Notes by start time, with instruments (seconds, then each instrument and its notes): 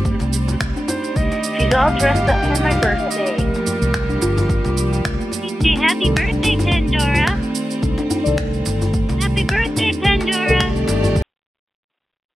Already playing: fretless electric bass G1, string section G3 C4, clarinet G4
0.05 kalimba A3, kick, shaker
0.19 fretless electric bass C2, kalimba C4, djembe slap, djembe tone, shaker
0.33 shaker
0.48 djembe tone, shaker
0.61 fretless electric bass C2, finger snap, kick, shaker
0.76 kalimba D4, shaker
0.88 kalimba D#4, clarinet C5, djembe tone, shaker
1.04 shaker
1.16 fretless electric bass C2, string section D#3 G4 D#5, kalimba A3, clarinet D#5, kick, shaker
1.32 djembe slap, shaker
1.44 shaker
1.59 fretless electric bass C2, shaker
1.71 kalimba A3, clarinet F5, finger snap, kick, shaker
1.87 kalimba C4, shaker
1.99 fretless electric bass G1, djembe slap, shaker
2.15 djembe bass, shaker
2.27 clarinet G5, kick, djembe tone, shaker
2.43 fretless electric bass C2, kalimba D4, shaker
2.55 kalimba D#4, clarinet F5, djembe tone, shaker
2.71 djembe bass, shaker
2.83 fretless electric bass C2, kalimba A3, finger snap, kick, shaker
2.99 shaker
3.11 clarinet D#5, shaker
3.26 shaker
3.38 fretless electric bass C2, string section F3 G4, kalimba A3, clarinet A#4, kick, shaker
3.54 kalimba A#3, djembe slap, shaker
3.67 djembe bass, shaker
3.82 fretless electric bass C2, shaker
3.94 finger snap, kick, shaker
4.09 kalimba D4, shaker
4.22 fretless electric bass G1, kalimba F4, djembe slap, shaker
4.38 djembe bass, shaker
4.49 kalimba A#3, kick, shaker
4.65 fretless electric bass C2, djembe slap, djembe tone, shaker
4.77 shaker
4.92 djembe tone, shaker
5.04 fretless electric bass C2, kalimba A3, finger snap, kick, shaker
5.20 kalimba A#3, shaker
5.32 djembe tone, shaker
5.49 shaker
5.60 fretless electric bass C2, kalimba A3, string section C4, synth keys D4 D#4 A4, kick, shaker
5.76 kalimba C4, djembe slap, shaker
5.89 shaker
6.02 fretless electric bass C2, synth keys D#3 D5, shaker
6.06 synth keys A4
6.16 finger snap, kick, shaker
6.31 kalimba D4, shaker
6.43 fretless electric bass G1, kalimba D#4, djembe slap, shaker
6.59 djembe bass, shaker
6.71 kalimba A3, kick, djembe tone, shaker
6.87 fretless electric bass C2, shaker
6.99 djembe tone, shaker
7.15 djembe bass, shaker
7.27 fretless electric bass C2, kalimba A3, finger snap, kick, shaker
7.43 kalimba C4, shaker
7.55 shaker
7.71 shaker
7.82 fretless electric bass C2, synth keys D4 D#4 A4, kick, shaker
7.98 kalimba D4, djembe slap, shaker
8.10 kalimba D#4, djembe bass, shaker
8.24 fretless electric bass C2, synth keys D#3 A4 D5, shaker
8.38 kalimba A3, finger snap, kick, shaker
8.53 shaker
8.66 fretless electric bass G1, djembe slap, shaker
8.81 djembe bass, shaker
8.94 kalimba A3, kick, shaker
9.09 fretless electric bass C2, kalimba C4, djembe slap, djembe tone, shaker
9.21 shaker
9.37 djembe tone, shaker
9.49 fretless electric bass C2, finger snap, kick, shaker
9.65 kalimba D4, shaker
9.76 kalimba D#4, mid tom, djembe tone, shaker
9.92 shaker
10.04 fretless electric bass C2, string section D#3 A3 G4 D5, kalimba A3, synth keys D4 D#4 G4 A4, kick, shaker
10.20 djembe slap, shaker
10.33 shaker
10.46 fretless electric bass C2, synth keys D#3 G4 D5, shaker
10.50 synth keys A4
10.60 kalimba A3, finger snap, kick, shaker
10.76 kalimba C4, shaker
10.88 fretless electric bass G1, djembe slap, shaker
11.04 djembe bass, shaker
11.16 kick, djembe tone, shaker